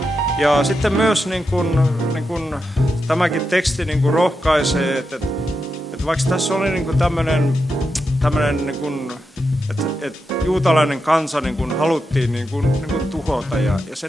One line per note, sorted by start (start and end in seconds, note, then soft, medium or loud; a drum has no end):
0.02 0.27 G1 medium
0.02 0.18 G5 medium
0.02 ride medium
0.18 0.28 A#5 loud
0.27 0.42 A#1 medium
0.27 0.67 G5 medium
0.27 hi-hat pedal medium
0.27 ride medium
0.43 muted upright bass stroke soft
0.43 ride medium
0.53 0.79 C2 medium
0.53 0.67 D3 medium
0.53 0.68 G3 medium
0.53 0.68 C4 medium
0.53 0.68 E4 medium
0.69 ride medium
0.79 1.05 E2 loud
0.79 hi-hat pedal medium
0.94 1.04 A#2 medium
0.94 1.05 D#3 medium
0.94 1.05 G#3 medium
0.94 1.05 D4 loud
0.94 ride medium
1.06 closed hi-hat soft
1.32 1.46 A#2 medium
1.32 closed hi-hat soft
1.47 1.71 G2 medium
1.47 closed hi-hat soft
1.58 1.72 D3 soft
1.58 1.72 G3 soft
1.58 1.72 C4 soft
1.58 1.72 F4 soft
1.58 1.72 A#4 soft
1.58 closed hi-hat soft
1.73 1.84 C3 loud
1.84 2.25 A#2 medium
1.84 closed hi-hat soft
1.98 2.08 D3 medium
1.98 2.09 G3 medium
1.98 2.09 C4 medium
1.98 2.09 F4 medium
1.98 2.10 A#4 medium
1.98 closed hi-hat soft
2.10 closed hi-hat soft
2.36 2.50 A#2 medium
2.36 closed hi-hat soft
2.50 2.75 G2 medium
2.62 closed hi-hat soft
2.76 2.87 C3 loud
2.76 2.87 C3 soft
2.76 2.87 F3 soft
2.76 2.88 A#3 soft
2.76 2.88 D#4 soft
2.76 2.88 G#4 soft
2.88 3.26 A#2 medium
2.88 closed hi-hat soft
3.02 closed hi-hat soft
3.13 closed hi-hat soft
3.30 3.39 D#3 medium
3.30 3.39 G#3 medium
3.30 3.40 D4 medium
3.30 3.40 G4 soft
3.30 3.40 C5 medium
3.39 closed hi-hat soft
3.66 3.80 A#2 medium
3.66 closed hi-hat soft
3.81 3.91 G2 soft
3.91 4.07 C3 medium
3.91 closed hi-hat soft
4.07 4.17 C3 medium
4.07 4.17 F3 medium
4.07 4.17 A#3 medium
4.07 4.17 D#4 medium
4.07 4.18 G#4 medium
4.18 closed hi-hat soft
4.44 4.58 D#3 medium
4.44 closed hi-hat soft
4.59 4.69 C3 soft
4.59 4.93 D3 medium
4.59 4.94 G3 medium
4.59 4.94 C4 medium
4.59 4.94 F4 soft
4.59 4.95 A#4 medium
4.59 closed hi-hat soft
4.70 4.85 F3 medium
4.70 closed hi-hat soft
4.96 closed hi-hat soft
5.11 closed hi-hat soft
5.21 5.92 D3 medium
5.21 5.37 D3 medium
5.21 5.93 G3 soft
5.21 5.93 C4 soft
5.21 5.93 F4 soft
5.21 5.93 A#4 medium
5.21 closed hi-hat soft
5.37 5.47 A#2 soft
5.47 5.62 D#3 medium
5.47 closed hi-hat soft
5.63 closed hi-hat soft
5.73 closed hi-hat soft
5.99 6.13 D#3 medium
5.99 closed hi-hat soft
6.14 6.25 C3 medium
6.14 closed hi-hat soft
6.25 6.97 C3 soft
6.25 6.97 F3 soft
6.25 6.35 F3 medium
6.25 6.97 A#3 soft
6.25 6.97 D#4 soft
6.25 6.97 G#4 medium
6.25 closed hi-hat soft
6.51 closed hi-hat soft
6.66 6.77 D3 medium
6.66 closed hi-hat soft
6.76 6.91 D#3 medium
6.76 closed hi-hat soft
6.92 7.03 C3 medium
7.02 7.17 D3 loud
7.02 closed hi-hat soft
7.18 7.28 B2 medium
7.28 7.67 C3 medium
7.28 7.42 F3 medium
7.28 7.42 A#3 medium
7.28 7.43 D#4 soft
7.28 7.43 G#4 medium
7.28 7.43 D5 medium
7.28 closed hi-hat soft
7.55 closed hi-hat soft
7.69 7.79 C3 medium
7.69 7.80 D3 medium
7.69 7.80 F3 soft
7.69 7.80 A#3 soft
7.69 7.80 D#4 soft
7.69 7.80 G#4 medium
7.69 closed hi-hat soft
7.81 7.95 D#3 medium
7.81 closed hi-hat soft
7.96 8.06 D3 medium
8.07 8.20 C3 medium
8.07 closed hi-hat soft
8.21 8.32 B2 loud
8.32 8.46 A#2 medium
8.32 9.03 D3 medium
8.32 9.04 G3 soft
8.32 9.04 C4 soft
8.32 9.04 F4 soft
8.32 9.04 A#4 medium
8.32 closed hi-hat soft
8.47 8.53 D#2 medium
8.58 closed hi-hat soft
8.73 closed hi-hat soft
8.84 closed hi-hat soft
9.10 closed hi-hat soft
9.36 9.51 C3 medium
9.36 closed hi-hat soft
9.52 9.76 G#2 medium
9.62 closed hi-hat soft
9.77 9.87 D#3 medium
9.77 9.88 G#3 medium
9.77 9.88 C#4 medium
9.77 9.88 G4 medium
9.77 9.88 A#4 medium
9.77 closed hi-hat soft
9.88 closed hi-hat soft
10.14 closed hi-hat soft
10.29 10.39 G3 medium
10.29 10.39 C4 medium
10.29 10.40 F4 medium
10.29 10.40 A#4 medium
10.29 10.40 C#5 medium
10.29 closed hi-hat soft
10.40 10.55 D#3 medium
10.40 closed hi-hat soft
10.56 10.80 C3 medium
10.66 10.80 D#3 soft
10.66 10.80 G#3 soft
10.66 10.80 C#4 soft
10.66 10.80 G4 soft
10.66 10.81 A#4 medium
10.66 closed hi-hat soft
10.92 closed hi-hat soft
11.18 closed hi-hat soft
11.33 closed hi-hat soft
11.43 11.58 G3 medium
11.43 closed hi-hat soft
11.58 11.83 D#3 medium
11.69 11.83 G3 medium
11.69 11.83 C4 medium
11.69 11.84 F4 soft
11.69 11.84 A#4 medium
11.69 11.84 C#5 medium
11.69 closed hi-hat soft
11.85 closed hi-hat soft
11.95 closed hi-hat soft
12.11 12.21 C3 medium
12.21 12.37 A#2 medium
12.21 closed hi-hat soft
12.36 12.48 G2 medium
12.36 closed hi-hat soft
12.48 12.62 G#2 medium
12.48 closed hi-hat soft
12.63 12.73 C3 medium
12.63 12.73 F3 medium
12.63 12.73 A#3 soft
12.63 12.73 D#4 soft
12.63 12.73 G#4 medium
12.63 12.74 C5 medium
12.74 12.88 D#3 medium
12.74 closed hi-hat soft
12.89 12.99 G3 medium
12.89 12.99 G#3 loud
12.89 12.99 C4 soft
12.89 12.99 F4 medium
12.89 12.99 A#4 medium
12.89 12.99 C#5 medium
12.89 closed hi-hat soft
13.00 13.14 G3 medium
13.00 closed hi-hat soft
13.15 13.26 F3 medium
13.26 13.41 D#3 medium
13.26 closed hi-hat soft
13.41 13.52 C#3 medium
13.41 closed hi-hat soft
13.52 13.67 C3 medium
13.52 13.66 D#3 soft
13.52 13.66 G#3 soft
13.52 13.66 C#4 soft
13.52 13.66 F#4 soft
13.52 13.67 C5 soft
13.52 closed hi-hat soft
13.68 13.74 F#2 medium
13.78 closed hi-hat soft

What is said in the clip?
ja sitten myös niin kuin, niin kuin tämäkin teksti niin kuin rohkaisee, että, että, että vaikka tässä oli niin tämmöinen, tämmöinen niin kuin, että, että juutalainen kansa niin kuin haluttiin niin kuin, niin kuin tuhota ja, ja se